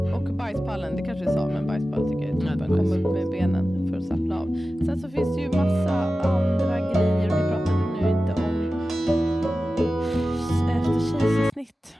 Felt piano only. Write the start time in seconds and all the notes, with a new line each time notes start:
Already playing: F#3 A4 C#5
0.20 C#4
0.54 F#4 C#5
0.92 F#3
1.26 D3 F#4 D5
1.63 A3
1.97 D3 B4
2.34 A3
2.69 F#3 E4 A4
3.05 C#4 E4 B4
3.41 F#3
3.76 C#4
4.10 E3
4.47 B3
4.82 E3
5.17 B3 G#4 B4
5.52 F#3
5.87 C#4
6.23 F#3 C#5
6.58 C#4 C#5
6.94 F#3 A4 D#5
7.30 D#3 D#5
7.65 F#3
8.01 F#4 A4 E5
8.37 E3
8.71 B3
9.06 E4 D5
9.42 E3 C#5
9.78 E3 G#4 B4
10.14 B3
10.50 E3
10.85 B3 E4 G#4
11.21 A3 E4 A4